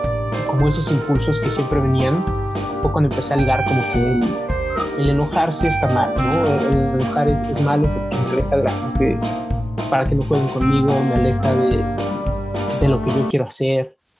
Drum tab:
SD |--o--oo---oo--o-|--o---o---ooo-o-|--o--oo-o-o-oooo|--o--oo---oo--o-|
BD |o---o---o---o---|o---o---o---o---|o---o---o---o---|o---o---o---o---|

SD |--o---o--oooo-o-|--o---o---oo--o-|
BD |o---o---o---o---|o---o---o---o---|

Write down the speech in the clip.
como esos impulsos que siempre venían, fue cuando empecé a ligar como que el, enojarse está mal, ¿no? El enojar es, es, malo porque me aleja de la gente para que no jueguen conmigo, me aleja de, de lo que yo quiero hacer.